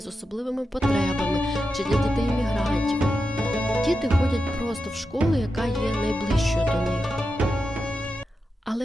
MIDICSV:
0, 0, Header, 1, 6, 480
1, 0, Start_track
1, 0, Tempo, 730816
1, 541, Time_signature, 6, 3, 24, 8
1, 5406, End_track
2, 0, Start_track
2, 0, Title_t, "Violin"
2, 0, Program_c, 0, 40
2, 536, Note_on_c, 0, 73, 83
2, 786, Note_on_c, 0, 74, 76
2, 796, Note_off_c, 0, 73, 0
2, 1025, Note_on_c, 0, 73, 84
2, 1035, Note_off_c, 0, 74, 0
2, 1065, Note_on_c, 0, 74, 65
2, 1075, Note_off_c, 0, 73, 0
2, 1119, Note_on_c, 0, 73, 83
2, 1129, Note_off_c, 0, 74, 0
2, 1263, Note_off_c, 0, 73, 0
2, 1267, Note_on_c, 0, 73, 61
2, 1315, Note_on_c, 0, 74, 66
2, 1325, Note_off_c, 0, 73, 0
2, 1369, Note_on_c, 0, 73, 64
2, 1379, Note_off_c, 0, 74, 0
2, 1423, Note_on_c, 0, 74, 64
2, 1433, Note_off_c, 0, 73, 0
2, 1472, Note_on_c, 0, 73, 64
2, 1482, Note_off_c, 0, 74, 0
2, 1516, Note_on_c, 0, 74, 64
2, 1526, Note_off_c, 0, 73, 0
2, 1570, Note_on_c, 0, 73, 60
2, 1579, Note_off_c, 0, 74, 0
2, 1632, Note_on_c, 0, 74, 66
2, 1642, Note_off_c, 0, 73, 0
2, 1675, Note_on_c, 0, 73, 63
2, 1685, Note_off_c, 0, 74, 0
2, 1732, Note_on_c, 0, 74, 67
2, 1742, Note_off_c, 0, 73, 0
2, 1782, Note_on_c, 0, 73, 83
2, 1792, Note_off_c, 0, 74, 0
2, 1969, Note_off_c, 0, 73, 0
2, 1973, Note_on_c, 0, 73, 87
2, 2672, Note_off_c, 0, 73, 0
2, 2692, Note_on_c, 0, 73, 73
2, 3091, Note_off_c, 0, 73, 0
2, 3117, Note_on_c, 0, 73, 62
2, 3231, Note_off_c, 0, 73, 0
2, 3658, Note_on_c, 0, 71, 66
2, 3775, Note_on_c, 0, 73, 75
2, 3785, Note_off_c, 0, 71, 0
2, 4140, Note_on_c, 0, 76, 74
2, 4150, Note_off_c, 0, 73, 0
2, 4386, Note_on_c, 0, 73, 70
2, 4396, Note_off_c, 0, 76, 0
2, 4423, Note_on_c, 0, 71, 54
2, 4433, Note_off_c, 0, 73, 0
2, 4467, Note_on_c, 0, 73, 67
2, 4476, Note_off_c, 0, 71, 0
2, 4716, Note_on_c, 0, 74, 64
2, 4726, Note_off_c, 0, 73, 0
2, 4854, Note_off_c, 0, 74, 0
2, 4858, Note_on_c, 0, 73, 80
2, 5406, Note_off_c, 0, 73, 0
2, 5406, End_track
3, 0, Start_track
3, 0, Title_t, "Oud"
3, 0, Program_c, 1, 24
3, 547, Note_on_c, 1, 61, 93
3, 778, Note_off_c, 1, 61, 0
3, 780, Note_on_c, 1, 62, 84
3, 1018, Note_off_c, 1, 62, 0
3, 1020, Note_on_c, 1, 61, 84
3, 1214, Note_off_c, 1, 61, 0
3, 1216, Note_on_c, 1, 62, 66
3, 1262, Note_off_c, 1, 62, 0
3, 1267, Note_on_c, 1, 61, 94
3, 1505, Note_on_c, 1, 57, 64
3, 1511, Note_off_c, 1, 61, 0
3, 1698, Note_on_c, 1, 64, 62
3, 1703, Note_off_c, 1, 57, 0
3, 1743, Note_off_c, 1, 64, 0
3, 1746, Note_on_c, 1, 62, 89
3, 1980, Note_off_c, 1, 62, 0
3, 1983, Note_on_c, 1, 61, 85
3, 2223, Note_on_c, 1, 57, 66
3, 2230, Note_off_c, 1, 61, 0
3, 2261, Note_off_c, 1, 57, 0
3, 2264, Note_on_c, 1, 59, 59
3, 2312, Note_off_c, 1, 59, 0
3, 2320, Note_on_c, 1, 57, 79
3, 2413, Note_off_c, 1, 57, 0
3, 2421, Note_on_c, 1, 57, 55
3, 2458, Note_off_c, 1, 57, 0
3, 2460, Note_on_c, 1, 59, 76
3, 2701, Note_on_c, 1, 61, 76
3, 2708, Note_off_c, 1, 59, 0
3, 3215, Note_off_c, 1, 61, 0
3, 3664, Note_on_c, 1, 59, 67
3, 3776, Note_on_c, 1, 61, 73
3, 3787, Note_off_c, 1, 59, 0
3, 3896, Note_off_c, 1, 61, 0
3, 3899, Note_on_c, 1, 62, 76
3, 4123, Note_off_c, 1, 62, 0
3, 4142, Note_on_c, 1, 64, 77
3, 4381, Note_off_c, 1, 64, 0
3, 4384, Note_on_c, 1, 61, 69
3, 4498, Note_off_c, 1, 61, 0
3, 4506, Note_on_c, 1, 61, 75
3, 4621, Note_off_c, 1, 61, 0
3, 4623, Note_on_c, 1, 62, 74
3, 4664, Note_off_c, 1, 62, 0
3, 4667, Note_on_c, 1, 61, 71
3, 4714, Note_off_c, 1, 61, 0
3, 4717, Note_on_c, 1, 62, 81
3, 4853, Note_off_c, 1, 62, 0
3, 4867, Note_on_c, 1, 61, 80
3, 5406, Note_off_c, 1, 61, 0
3, 5406, End_track
4, 0, Start_track
4, 0, Title_t, "Upright bass"
4, 0, Program_c, 2, 32
4, 540, Note_on_c, 2, 33, 83
4, 1122, Note_off_c, 2, 33, 0
4, 1261, Note_on_c, 2, 33, 86
4, 1843, Note_off_c, 2, 33, 0
4, 1985, Note_on_c, 2, 33, 83
4, 2565, Note_off_c, 2, 33, 0
4, 2706, Note_on_c, 2, 40, 78
4, 3286, Note_off_c, 2, 40, 0
4, 3424, Note_on_c, 2, 33, 88
4, 4004, Note_off_c, 2, 33, 0
4, 4146, Note_on_c, 2, 33, 91
4, 4725, Note_off_c, 2, 33, 0
4, 4865, Note_on_c, 2, 33, 81
4, 5406, Note_off_c, 2, 33, 0
4, 5406, End_track
5, 0, Start_track
5, 0, Title_t, "Frame drum"
5, 539, Note_on_c, 9, 64, 85
5, 605, Note_off_c, 9, 64, 0
5, 778, Note_on_c, 9, 64, 54
5, 844, Note_off_c, 9, 64, 0
5, 1256, Note_on_c, 9, 64, 84
5, 1321, Note_off_c, 9, 64, 0
5, 1500, Note_on_c, 9, 64, 62
5, 1565, Note_off_c, 9, 64, 0
5, 1976, Note_on_c, 9, 64, 90
5, 2041, Note_off_c, 9, 64, 0
5, 2218, Note_on_c, 9, 64, 69
5, 2283, Note_off_c, 9, 64, 0
5, 2696, Note_on_c, 9, 64, 93
5, 2761, Note_off_c, 9, 64, 0
5, 2934, Note_on_c, 9, 64, 63
5, 3000, Note_off_c, 9, 64, 0
5, 3420, Note_on_c, 9, 64, 95
5, 3485, Note_off_c, 9, 64, 0
5, 3660, Note_on_c, 9, 64, 70
5, 3726, Note_off_c, 9, 64, 0
5, 4139, Note_on_c, 9, 64, 94
5, 4205, Note_off_c, 9, 64, 0
5, 4380, Note_on_c, 9, 64, 77
5, 4446, Note_off_c, 9, 64, 0
5, 4858, Note_on_c, 9, 64, 105
5, 4924, Note_off_c, 9, 64, 0
5, 5098, Note_on_c, 9, 64, 74
5, 5163, Note_off_c, 9, 64, 0
5, 5406, End_track
6, 0, Start_track
6, 0, Title_t, "Tombak"
6, 543, Note_on_c, 9, 64, 79
6, 608, Note_off_c, 9, 64, 0
6, 780, Note_on_c, 9, 63, 60
6, 846, Note_off_c, 9, 63, 0
6, 1260, Note_on_c, 9, 64, 74
6, 1326, Note_off_c, 9, 64, 0
6, 1501, Note_on_c, 9, 63, 61
6, 1566, Note_off_c, 9, 63, 0
6, 1741, Note_on_c, 9, 62, 22
6, 1806, Note_off_c, 9, 62, 0
6, 1979, Note_on_c, 9, 64, 81
6, 2045, Note_off_c, 9, 64, 0
6, 2225, Note_on_c, 9, 63, 59
6, 2290, Note_off_c, 9, 63, 0
6, 2702, Note_on_c, 9, 64, 72
6, 2768, Note_off_c, 9, 64, 0
6, 2944, Note_on_c, 9, 63, 55
6, 3010, Note_off_c, 9, 63, 0
6, 3423, Note_on_c, 9, 64, 90
6, 3489, Note_off_c, 9, 64, 0
6, 3664, Note_on_c, 9, 63, 58
6, 3730, Note_off_c, 9, 63, 0
6, 4146, Note_on_c, 9, 64, 64
6, 4211, Note_off_c, 9, 64, 0
6, 4384, Note_on_c, 9, 63, 62
6, 4449, Note_off_c, 9, 63, 0
6, 4627, Note_on_c, 9, 62, 24
6, 4693, Note_off_c, 9, 62, 0
6, 4864, Note_on_c, 9, 64, 71
6, 4929, Note_off_c, 9, 64, 0
6, 5106, Note_on_c, 9, 63, 58
6, 5172, Note_off_c, 9, 63, 0
6, 5228, Note_on_c, 9, 62, 27
6, 5293, Note_off_c, 9, 62, 0
6, 5406, End_track
0, 0, End_of_file